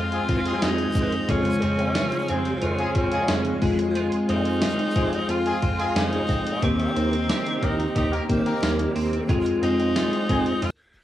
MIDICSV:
0, 0, Header, 1, 8, 480
1, 0, Start_track
1, 0, Key_signature, -4, "minor"
1, 0, Tempo, 666667
1, 927, Time_signature, 4, 2, 24, 8
1, 7708, End_track
2, 0, Start_track
2, 0, Title_t, "Analog synth pad"
2, 0, Program_c, 0, 89
2, 0, Note_on_c, 0, 68, 83
2, 0, Note_on_c, 0, 72, 73
2, 0, Note_on_c, 0, 77, 75
2, 0, Note_on_c, 0, 84, 89
2, 908, Note_off_c, 0, 72, 0
2, 910, Note_off_c, 0, 77, 0
2, 910, Note_off_c, 0, 84, 0
2, 930, Note_on_c, 0, 72, 74
2, 932, Note_on_c, 0, 84, 92
2, 933, Note_on_c, 0, 77, 76
2, 2592, Note_off_c, 0, 72, 0
2, 2593, Note_off_c, 0, 77, 0
2, 2616, Note_on_c, 0, 72, 77
2, 2616, Note_on_c, 0, 77, 82
2, 4740, Note_off_c, 0, 68, 0
2, 4741, Note_off_c, 0, 84, 0
2, 4750, Note_off_c, 0, 77, 0
2, 4767, Note_on_c, 0, 75, 75
2, 4769, Note_on_c, 0, 67, 79
2, 4769, Note_on_c, 0, 82, 90
2, 6663, Note_off_c, 0, 72, 0
2, 6668, Note_off_c, 0, 75, 0
2, 6669, Note_off_c, 0, 67, 0
2, 6669, Note_off_c, 0, 82, 0
2, 6692, Note_on_c, 0, 68, 81
2, 6693, Note_on_c, 0, 77, 74
2, 6693, Note_on_c, 0, 84, 88
2, 6694, Note_on_c, 0, 72, 78
2, 7708, Note_off_c, 0, 68, 0
2, 7708, Note_off_c, 0, 72, 0
2, 7708, Note_off_c, 0, 77, 0
2, 7708, Note_off_c, 0, 84, 0
2, 7708, End_track
3, 0, Start_track
3, 0, Title_t, "Horn section"
3, 0, Program_c, 1, 61
3, 89, Note_on_c, 1, 56, 93
3, 89, Note_on_c, 1, 60, 92
3, 89, Note_on_c, 1, 68, 101
3, 90, Note_on_c, 1, 65, 100
3, 165, Note_off_c, 1, 56, 0
3, 165, Note_off_c, 1, 60, 0
3, 165, Note_off_c, 1, 65, 0
3, 165, Note_off_c, 1, 68, 0
3, 328, Note_on_c, 1, 65, 93
3, 329, Note_on_c, 1, 56, 97
3, 329, Note_on_c, 1, 60, 93
3, 329, Note_on_c, 1, 68, 106
3, 481, Note_off_c, 1, 56, 0
3, 481, Note_off_c, 1, 65, 0
3, 481, Note_off_c, 1, 68, 0
3, 482, Note_off_c, 1, 60, 0
3, 1649, Note_on_c, 1, 56, 84
3, 1649, Note_on_c, 1, 61, 83
3, 1649, Note_on_c, 1, 65, 87
3, 1649, Note_on_c, 1, 68, 91
3, 1750, Note_off_c, 1, 56, 0
3, 1750, Note_off_c, 1, 61, 0
3, 1750, Note_off_c, 1, 65, 0
3, 1750, Note_off_c, 1, 68, 0
3, 2008, Note_on_c, 1, 56, 99
3, 2008, Note_on_c, 1, 61, 95
3, 2008, Note_on_c, 1, 68, 108
3, 2009, Note_on_c, 1, 65, 95
3, 2084, Note_off_c, 1, 61, 0
3, 2085, Note_off_c, 1, 56, 0
3, 2085, Note_off_c, 1, 65, 0
3, 2085, Note_off_c, 1, 68, 0
3, 2248, Note_on_c, 1, 49, 97
3, 2248, Note_on_c, 1, 56, 97
3, 2248, Note_on_c, 1, 65, 97
3, 2248, Note_on_c, 1, 68, 106
3, 2401, Note_off_c, 1, 49, 0
3, 2401, Note_off_c, 1, 56, 0
3, 2401, Note_off_c, 1, 65, 0
3, 2401, Note_off_c, 1, 68, 0
3, 3566, Note_on_c, 1, 65, 90
3, 3567, Note_on_c, 1, 56, 84
3, 3567, Note_on_c, 1, 60, 89
3, 3567, Note_on_c, 1, 68, 91
3, 3669, Note_off_c, 1, 56, 0
3, 3669, Note_off_c, 1, 60, 0
3, 3669, Note_off_c, 1, 65, 0
3, 3669, Note_off_c, 1, 68, 0
3, 3927, Note_on_c, 1, 56, 105
3, 3927, Note_on_c, 1, 60, 98
3, 3927, Note_on_c, 1, 65, 92
3, 3927, Note_on_c, 1, 68, 115
3, 4004, Note_off_c, 1, 56, 0
3, 4004, Note_off_c, 1, 60, 0
3, 4004, Note_off_c, 1, 65, 0
3, 4004, Note_off_c, 1, 68, 0
3, 4166, Note_on_c, 1, 56, 105
3, 4166, Note_on_c, 1, 60, 94
3, 4166, Note_on_c, 1, 65, 101
3, 4166, Note_on_c, 1, 68, 114
3, 4320, Note_off_c, 1, 56, 0
3, 4320, Note_off_c, 1, 60, 0
3, 4320, Note_off_c, 1, 65, 0
3, 4320, Note_off_c, 1, 68, 0
3, 5487, Note_on_c, 1, 58, 84
3, 5487, Note_on_c, 1, 63, 85
3, 5487, Note_on_c, 1, 67, 80
3, 5487, Note_on_c, 1, 70, 91
3, 5589, Note_off_c, 1, 58, 0
3, 5589, Note_off_c, 1, 63, 0
3, 5589, Note_off_c, 1, 70, 0
3, 5590, Note_off_c, 1, 67, 0
3, 5846, Note_on_c, 1, 58, 97
3, 5846, Note_on_c, 1, 63, 92
3, 5846, Note_on_c, 1, 67, 96
3, 5846, Note_on_c, 1, 70, 105
3, 5923, Note_off_c, 1, 58, 0
3, 5923, Note_off_c, 1, 63, 0
3, 5923, Note_off_c, 1, 67, 0
3, 5923, Note_off_c, 1, 70, 0
3, 6088, Note_on_c, 1, 58, 97
3, 6088, Note_on_c, 1, 63, 95
3, 6088, Note_on_c, 1, 67, 99
3, 6088, Note_on_c, 1, 70, 105
3, 6241, Note_off_c, 1, 58, 0
3, 6241, Note_off_c, 1, 63, 0
3, 6241, Note_off_c, 1, 67, 0
3, 6241, Note_off_c, 1, 70, 0
3, 7409, Note_on_c, 1, 56, 88
3, 7409, Note_on_c, 1, 68, 96
3, 7410, Note_on_c, 1, 60, 90
3, 7410, Note_on_c, 1, 65, 85
3, 7511, Note_off_c, 1, 56, 0
3, 7511, Note_off_c, 1, 60, 0
3, 7511, Note_off_c, 1, 65, 0
3, 7511, Note_off_c, 1, 68, 0
3, 7708, End_track
4, 0, Start_track
4, 0, Title_t, "Tenor saxophone"
4, 0, Program_c, 2, 66
4, 0, Note_on_c, 2, 65, 112
4, 454, Note_on_c, 2, 63, 98
4, 465, Note_off_c, 2, 65, 0
4, 936, Note_on_c, 2, 61, 106
4, 947, Note_off_c, 2, 63, 0
4, 1658, Note_on_c, 2, 60, 86
4, 1668, Note_off_c, 2, 61, 0
4, 1894, Note_on_c, 2, 61, 86
4, 1905, Note_off_c, 2, 60, 0
4, 2131, Note_off_c, 2, 61, 0
4, 2140, Note_on_c, 2, 61, 85
4, 2585, Note_off_c, 2, 61, 0
4, 3095, Note_on_c, 2, 63, 119
4, 3816, Note_on_c, 2, 65, 106
4, 3827, Note_off_c, 2, 63, 0
4, 4292, Note_off_c, 2, 65, 0
4, 4299, Note_on_c, 2, 63, 105
4, 4745, Note_off_c, 2, 63, 0
4, 4780, Note_on_c, 2, 60, 110
4, 5503, Note_on_c, 2, 63, 92
4, 5514, Note_off_c, 2, 60, 0
4, 5735, Note_off_c, 2, 63, 0
4, 5744, Note_on_c, 2, 63, 98
4, 5848, Note_off_c, 2, 63, 0
4, 5984, Note_on_c, 2, 58, 81
4, 6427, Note_off_c, 2, 58, 0
4, 6939, Note_on_c, 2, 63, 116
4, 7660, Note_on_c, 2, 65, 107
4, 7671, Note_off_c, 2, 63, 0
4, 7708, Note_off_c, 2, 65, 0
4, 7708, End_track
5, 0, Start_track
5, 0, Title_t, "Clean electric guitar"
5, 0, Program_c, 3, 27
5, 0, Note_on_c, 3, 56, 86
5, 0, Note_on_c, 3, 60, 61
5, 0, Note_on_c, 3, 65, 72
5, 204, Note_off_c, 3, 60, 0
5, 207, Note_on_c, 3, 60, 60
5, 446, Note_off_c, 3, 56, 0
5, 449, Note_on_c, 3, 56, 65
5, 687, Note_off_c, 3, 60, 0
5, 689, Note_on_c, 3, 60, 59
5, 926, Note_off_c, 3, 56, 0
5, 929, Note_on_c, 3, 56, 82
5, 931, Note_off_c, 3, 65, 0
5, 934, Note_on_c, 3, 65, 73
5, 1165, Note_off_c, 3, 60, 0
5, 1168, Note_on_c, 3, 60, 67
5, 1407, Note_off_c, 3, 65, 0
5, 1410, Note_on_c, 3, 65, 72
5, 1647, Note_off_c, 3, 60, 0
5, 1650, Note_on_c, 3, 60, 62
5, 1883, Note_off_c, 3, 65, 0
5, 1886, Note_on_c, 3, 65, 67
5, 2122, Note_off_c, 3, 60, 0
5, 2125, Note_on_c, 3, 60, 64
5, 2364, Note_off_c, 3, 56, 0
5, 2367, Note_on_c, 3, 56, 67
5, 2604, Note_off_c, 3, 56, 0
5, 2607, Note_on_c, 3, 56, 78
5, 2839, Note_off_c, 3, 56, 0
5, 2848, Note_on_c, 3, 56, 89
5, 2849, Note_off_c, 3, 65, 0
5, 2851, Note_on_c, 3, 65, 72
5, 3086, Note_off_c, 3, 60, 0
5, 3089, Note_on_c, 3, 60, 66
5, 3319, Note_off_c, 3, 65, 0
5, 3328, Note_on_c, 3, 65, 72
5, 3565, Note_off_c, 3, 60, 0
5, 3568, Note_on_c, 3, 60, 62
5, 3798, Note_off_c, 3, 65, 0
5, 3807, Note_on_c, 3, 65, 72
5, 4048, Note_off_c, 3, 60, 0
5, 4051, Note_on_c, 3, 60, 62
5, 4277, Note_off_c, 3, 56, 0
5, 4286, Note_on_c, 3, 56, 64
5, 4524, Note_off_c, 3, 60, 0
5, 4527, Note_on_c, 3, 60, 64
5, 4767, Note_off_c, 3, 65, 0
5, 4769, Note_on_c, 3, 51, 91
5, 4773, Note_on_c, 3, 67, 76
5, 4815, Note_off_c, 3, 56, 0
5, 5006, Note_off_c, 3, 60, 0
5, 5009, Note_on_c, 3, 60, 66
5, 5240, Note_off_c, 3, 67, 0
5, 5249, Note_on_c, 3, 67, 69
5, 5484, Note_off_c, 3, 60, 0
5, 5487, Note_on_c, 3, 60, 65
5, 5718, Note_off_c, 3, 67, 0
5, 5726, Note_on_c, 3, 67, 67
5, 5965, Note_off_c, 3, 60, 0
5, 5968, Note_on_c, 3, 60, 66
5, 6207, Note_on_c, 3, 58, 62
5, 6443, Note_off_c, 3, 60, 0
5, 6446, Note_on_c, 3, 60, 60
5, 6684, Note_off_c, 3, 58, 0
5, 6687, Note_off_c, 3, 67, 0
5, 6687, Note_on_c, 3, 56, 88
5, 6688, Note_off_c, 3, 51, 0
5, 6693, Note_on_c, 3, 65, 73
5, 6926, Note_off_c, 3, 60, 0
5, 6929, Note_on_c, 3, 60, 66
5, 7165, Note_off_c, 3, 65, 0
5, 7168, Note_on_c, 3, 65, 72
5, 7405, Note_off_c, 3, 60, 0
5, 7408, Note_on_c, 3, 60, 64
5, 7645, Note_off_c, 3, 65, 0
5, 7648, Note_on_c, 3, 65, 69
5, 7708, Note_off_c, 3, 56, 0
5, 7708, Note_off_c, 3, 60, 0
5, 7708, Note_off_c, 3, 65, 0
5, 7708, End_track
6, 0, Start_track
6, 0, Title_t, "Tine electric piano"
6, 0, Program_c, 4, 4
6, 0, Control_c, 4, 64, 127
6, 0, Note_on_c, 4, 56, 80
6, 0, Note_on_c, 4, 60, 72
6, 0, Note_on_c, 4, 65, 90
6, 895, Note_off_c, 4, 56, 0
6, 899, Note_off_c, 4, 60, 0
6, 903, Note_off_c, 4, 65, 0
6, 925, Note_on_c, 4, 49, 70
6, 929, Note_on_c, 4, 53, 67
6, 934, Note_on_c, 4, 56, 66
6, 937, Control_c, 4, 64, 0
6, 939, Note_on_c, 4, 72, 61
6, 944, Note_on_c, 4, 65, 77
6, 1044, Control_c, 4, 64, 127
6, 2578, Note_off_c, 4, 49, 0
6, 2580, Note_off_c, 4, 53, 0
6, 2582, Note_off_c, 4, 56, 0
6, 2585, Note_off_c, 4, 72, 0
6, 2587, Note_off_c, 4, 65, 0
6, 2603, Note_on_c, 4, 56, 70
6, 2611, Note_on_c, 4, 60, 66
6, 2618, Control_c, 4, 64, 0
6, 2621, Note_on_c, 4, 65, 76
6, 2746, Control_c, 4, 64, 127
6, 4496, Note_off_c, 4, 56, 0
6, 4500, Note_off_c, 4, 60, 0
6, 4505, Note_off_c, 4, 65, 0
6, 4763, Note_on_c, 4, 51, 72
6, 4767, Note_on_c, 4, 55, 62
6, 4771, Note_on_c, 4, 58, 63
6, 4774, Note_on_c, 4, 60, 64
6, 4778, Control_c, 4, 64, 0
6, 4780, Note_on_c, 4, 67, 77
6, 4916, Control_c, 4, 64, 127
6, 5941, Note_off_c, 4, 51, 0
6, 5943, Note_off_c, 4, 55, 0
6, 5945, Note_off_c, 4, 58, 0
6, 5947, Note_off_c, 4, 60, 0
6, 5950, Note_off_c, 4, 67, 0
6, 5966, Note_on_c, 4, 51, 52
6, 5970, Note_on_c, 4, 55, 44
6, 5971, Note_on_c, 4, 58, 45
6, 5973, Note_on_c, 4, 60, 46
6, 5975, Note_on_c, 4, 67, 57
6, 6682, Note_on_c, 4, 56, 81
6, 6683, Note_off_c, 4, 60, 0
6, 6687, Note_off_c, 4, 51, 0
6, 6689, Note_off_c, 4, 55, 0
6, 6689, Note_off_c, 4, 58, 0
6, 6691, Note_off_c, 4, 67, 0
6, 6692, Note_on_c, 4, 60, 75
6, 6697, Control_c, 4, 64, 0
6, 6700, Note_on_c, 4, 65, 91
6, 6835, Control_c, 4, 64, 127
6, 7708, Note_off_c, 4, 56, 0
6, 7708, Note_off_c, 4, 60, 0
6, 7708, Note_off_c, 4, 65, 0
6, 7708, End_track
7, 0, Start_track
7, 0, Title_t, "Analog synth bass"
7, 0, Program_c, 5, 38
7, 0, Note_on_c, 5, 41, 111
7, 142, Note_off_c, 5, 41, 0
7, 209, Note_on_c, 5, 41, 106
7, 381, Note_off_c, 5, 41, 0
7, 450, Note_on_c, 5, 41, 102
7, 622, Note_off_c, 5, 41, 0
7, 687, Note_on_c, 5, 41, 102
7, 860, Note_off_c, 5, 41, 0
7, 927, Note_on_c, 5, 41, 105
7, 1100, Note_off_c, 5, 41, 0
7, 1172, Note_on_c, 5, 41, 96
7, 1429, Note_off_c, 5, 41, 0
7, 1651, Note_on_c, 5, 41, 93
7, 1823, Note_off_c, 5, 41, 0
7, 1890, Note_on_c, 5, 41, 98
7, 2062, Note_off_c, 5, 41, 0
7, 2128, Note_on_c, 5, 41, 103
7, 2301, Note_off_c, 5, 41, 0
7, 2370, Note_on_c, 5, 41, 97
7, 2542, Note_off_c, 5, 41, 0
7, 2605, Note_on_c, 5, 41, 94
7, 2952, Note_off_c, 5, 41, 0
7, 3089, Note_on_c, 5, 41, 98
7, 3348, Note_off_c, 5, 41, 0
7, 3571, Note_on_c, 5, 41, 99
7, 3742, Note_off_c, 5, 41, 0
7, 3807, Note_on_c, 5, 41, 111
7, 3980, Note_off_c, 5, 41, 0
7, 4050, Note_on_c, 5, 41, 101
7, 4222, Note_off_c, 5, 41, 0
7, 4289, Note_on_c, 5, 41, 103
7, 4461, Note_off_c, 5, 41, 0
7, 4529, Note_on_c, 5, 41, 96
7, 4701, Note_off_c, 5, 41, 0
7, 4770, Note_on_c, 5, 39, 113
7, 4942, Note_off_c, 5, 39, 0
7, 5011, Note_on_c, 5, 39, 102
7, 5269, Note_off_c, 5, 39, 0
7, 5493, Note_on_c, 5, 39, 101
7, 5664, Note_off_c, 5, 39, 0
7, 5732, Note_on_c, 5, 39, 110
7, 5903, Note_off_c, 5, 39, 0
7, 5974, Note_on_c, 5, 39, 101
7, 6144, Note_off_c, 5, 39, 0
7, 6207, Note_on_c, 5, 39, 104
7, 6380, Note_off_c, 5, 39, 0
7, 6450, Note_on_c, 5, 39, 97
7, 6622, Note_off_c, 5, 39, 0
7, 6691, Note_on_c, 5, 41, 111
7, 6862, Note_off_c, 5, 41, 0
7, 6927, Note_on_c, 5, 41, 103
7, 7187, Note_off_c, 5, 41, 0
7, 7413, Note_on_c, 5, 41, 105
7, 7584, Note_off_c, 5, 41, 0
7, 7648, Note_on_c, 5, 41, 114
7, 7708, Note_off_c, 5, 41, 0
7, 7708, End_track
8, 0, Start_track
8, 0, Title_t, "Drums"
8, 87, Note_on_c, 9, 42, 52
8, 159, Note_off_c, 9, 42, 0
8, 207, Note_on_c, 9, 42, 74
8, 209, Note_on_c, 9, 36, 92
8, 279, Note_off_c, 9, 42, 0
8, 281, Note_off_c, 9, 36, 0
8, 328, Note_on_c, 9, 42, 56
8, 400, Note_off_c, 9, 42, 0
8, 447, Note_on_c, 9, 42, 86
8, 448, Note_on_c, 9, 38, 112
8, 448, Note_on_c, 9, 54, 63
8, 519, Note_off_c, 9, 42, 0
8, 520, Note_off_c, 9, 38, 0
8, 520, Note_off_c, 9, 54, 0
8, 564, Note_on_c, 9, 42, 58
8, 636, Note_off_c, 9, 42, 0
8, 685, Note_on_c, 9, 46, 61
8, 686, Note_on_c, 9, 36, 95
8, 757, Note_off_c, 9, 46, 0
8, 758, Note_off_c, 9, 36, 0
8, 810, Note_on_c, 9, 42, 55
8, 882, Note_off_c, 9, 42, 0
8, 927, Note_on_c, 9, 36, 110
8, 927, Note_on_c, 9, 42, 83
8, 999, Note_off_c, 9, 36, 0
8, 999, Note_off_c, 9, 42, 0
8, 1045, Note_on_c, 9, 42, 56
8, 1117, Note_off_c, 9, 42, 0
8, 1167, Note_on_c, 9, 42, 77
8, 1239, Note_off_c, 9, 42, 0
8, 1288, Note_on_c, 9, 42, 54
8, 1360, Note_off_c, 9, 42, 0
8, 1405, Note_on_c, 9, 38, 114
8, 1405, Note_on_c, 9, 42, 81
8, 1406, Note_on_c, 9, 54, 72
8, 1477, Note_off_c, 9, 38, 0
8, 1477, Note_off_c, 9, 42, 0
8, 1478, Note_off_c, 9, 54, 0
8, 1527, Note_on_c, 9, 42, 54
8, 1599, Note_off_c, 9, 42, 0
8, 1645, Note_on_c, 9, 42, 65
8, 1717, Note_off_c, 9, 42, 0
8, 1766, Note_on_c, 9, 42, 55
8, 1838, Note_off_c, 9, 42, 0
8, 1883, Note_on_c, 9, 42, 86
8, 1955, Note_off_c, 9, 42, 0
8, 2005, Note_on_c, 9, 42, 51
8, 2077, Note_off_c, 9, 42, 0
8, 2124, Note_on_c, 9, 42, 80
8, 2128, Note_on_c, 9, 36, 89
8, 2196, Note_off_c, 9, 42, 0
8, 2200, Note_off_c, 9, 36, 0
8, 2243, Note_on_c, 9, 42, 54
8, 2315, Note_off_c, 9, 42, 0
8, 2363, Note_on_c, 9, 42, 85
8, 2364, Note_on_c, 9, 38, 112
8, 2364, Note_on_c, 9, 54, 63
8, 2435, Note_off_c, 9, 42, 0
8, 2436, Note_off_c, 9, 38, 0
8, 2436, Note_off_c, 9, 54, 0
8, 2482, Note_on_c, 9, 42, 58
8, 2554, Note_off_c, 9, 42, 0
8, 2604, Note_on_c, 9, 46, 67
8, 2606, Note_on_c, 9, 36, 110
8, 2676, Note_off_c, 9, 46, 0
8, 2678, Note_off_c, 9, 36, 0
8, 2728, Note_on_c, 9, 42, 54
8, 2800, Note_off_c, 9, 42, 0
8, 2846, Note_on_c, 9, 42, 82
8, 2918, Note_off_c, 9, 42, 0
8, 2967, Note_on_c, 9, 42, 54
8, 3039, Note_off_c, 9, 42, 0
8, 3088, Note_on_c, 9, 42, 78
8, 3160, Note_off_c, 9, 42, 0
8, 3206, Note_on_c, 9, 42, 52
8, 3278, Note_off_c, 9, 42, 0
8, 3324, Note_on_c, 9, 38, 123
8, 3324, Note_on_c, 9, 42, 83
8, 3324, Note_on_c, 9, 54, 72
8, 3396, Note_off_c, 9, 38, 0
8, 3396, Note_off_c, 9, 42, 0
8, 3396, Note_off_c, 9, 54, 0
8, 3449, Note_on_c, 9, 42, 51
8, 3521, Note_off_c, 9, 42, 0
8, 3569, Note_on_c, 9, 42, 70
8, 3570, Note_on_c, 9, 36, 101
8, 3641, Note_off_c, 9, 42, 0
8, 3642, Note_off_c, 9, 36, 0
8, 3692, Note_on_c, 9, 42, 54
8, 3764, Note_off_c, 9, 42, 0
8, 3808, Note_on_c, 9, 42, 85
8, 3880, Note_off_c, 9, 42, 0
8, 3930, Note_on_c, 9, 42, 49
8, 4002, Note_off_c, 9, 42, 0
8, 4049, Note_on_c, 9, 42, 73
8, 4051, Note_on_c, 9, 36, 95
8, 4121, Note_off_c, 9, 42, 0
8, 4123, Note_off_c, 9, 36, 0
8, 4173, Note_on_c, 9, 42, 56
8, 4245, Note_off_c, 9, 42, 0
8, 4291, Note_on_c, 9, 42, 86
8, 4292, Note_on_c, 9, 54, 65
8, 4293, Note_on_c, 9, 38, 113
8, 4363, Note_off_c, 9, 42, 0
8, 4364, Note_off_c, 9, 54, 0
8, 4365, Note_off_c, 9, 38, 0
8, 4411, Note_on_c, 9, 42, 58
8, 4483, Note_off_c, 9, 42, 0
8, 4528, Note_on_c, 9, 36, 100
8, 4530, Note_on_c, 9, 46, 60
8, 4600, Note_off_c, 9, 36, 0
8, 4602, Note_off_c, 9, 46, 0
8, 4655, Note_on_c, 9, 42, 60
8, 4727, Note_off_c, 9, 42, 0
8, 4769, Note_on_c, 9, 36, 109
8, 4770, Note_on_c, 9, 42, 86
8, 4841, Note_off_c, 9, 36, 0
8, 4842, Note_off_c, 9, 42, 0
8, 4892, Note_on_c, 9, 42, 52
8, 4964, Note_off_c, 9, 42, 0
8, 5014, Note_on_c, 9, 42, 75
8, 5086, Note_off_c, 9, 42, 0
8, 5134, Note_on_c, 9, 42, 52
8, 5206, Note_off_c, 9, 42, 0
8, 5252, Note_on_c, 9, 42, 82
8, 5253, Note_on_c, 9, 38, 116
8, 5253, Note_on_c, 9, 54, 66
8, 5324, Note_off_c, 9, 42, 0
8, 5325, Note_off_c, 9, 38, 0
8, 5325, Note_off_c, 9, 54, 0
8, 5375, Note_on_c, 9, 42, 53
8, 5447, Note_off_c, 9, 42, 0
8, 5492, Note_on_c, 9, 36, 95
8, 5492, Note_on_c, 9, 42, 65
8, 5564, Note_off_c, 9, 36, 0
8, 5564, Note_off_c, 9, 42, 0
8, 5615, Note_on_c, 9, 42, 56
8, 5687, Note_off_c, 9, 42, 0
8, 5730, Note_on_c, 9, 36, 94
8, 5730, Note_on_c, 9, 42, 87
8, 5802, Note_off_c, 9, 36, 0
8, 5802, Note_off_c, 9, 42, 0
8, 5855, Note_on_c, 9, 42, 53
8, 5927, Note_off_c, 9, 42, 0
8, 5972, Note_on_c, 9, 36, 91
8, 5972, Note_on_c, 9, 42, 75
8, 6044, Note_off_c, 9, 36, 0
8, 6044, Note_off_c, 9, 42, 0
8, 6092, Note_on_c, 9, 42, 56
8, 6164, Note_off_c, 9, 42, 0
8, 6212, Note_on_c, 9, 42, 85
8, 6212, Note_on_c, 9, 54, 61
8, 6213, Note_on_c, 9, 38, 114
8, 6284, Note_off_c, 9, 42, 0
8, 6284, Note_off_c, 9, 54, 0
8, 6285, Note_off_c, 9, 38, 0
8, 6331, Note_on_c, 9, 42, 58
8, 6403, Note_off_c, 9, 42, 0
8, 6449, Note_on_c, 9, 46, 65
8, 6521, Note_off_c, 9, 46, 0
8, 6575, Note_on_c, 9, 42, 56
8, 6647, Note_off_c, 9, 42, 0
8, 6690, Note_on_c, 9, 36, 108
8, 6692, Note_on_c, 9, 42, 83
8, 6762, Note_off_c, 9, 36, 0
8, 6764, Note_off_c, 9, 42, 0
8, 6812, Note_on_c, 9, 42, 53
8, 6884, Note_off_c, 9, 42, 0
8, 6933, Note_on_c, 9, 42, 78
8, 7005, Note_off_c, 9, 42, 0
8, 7054, Note_on_c, 9, 42, 52
8, 7126, Note_off_c, 9, 42, 0
8, 7171, Note_on_c, 9, 42, 83
8, 7172, Note_on_c, 9, 38, 115
8, 7172, Note_on_c, 9, 54, 67
8, 7243, Note_off_c, 9, 42, 0
8, 7244, Note_off_c, 9, 38, 0
8, 7244, Note_off_c, 9, 54, 0
8, 7293, Note_on_c, 9, 42, 54
8, 7365, Note_off_c, 9, 42, 0
8, 7411, Note_on_c, 9, 36, 97
8, 7412, Note_on_c, 9, 42, 70
8, 7483, Note_off_c, 9, 36, 0
8, 7484, Note_off_c, 9, 42, 0
8, 7531, Note_on_c, 9, 42, 57
8, 7603, Note_off_c, 9, 42, 0
8, 7648, Note_on_c, 9, 42, 86
8, 7708, Note_off_c, 9, 42, 0
8, 7708, End_track
0, 0, End_of_file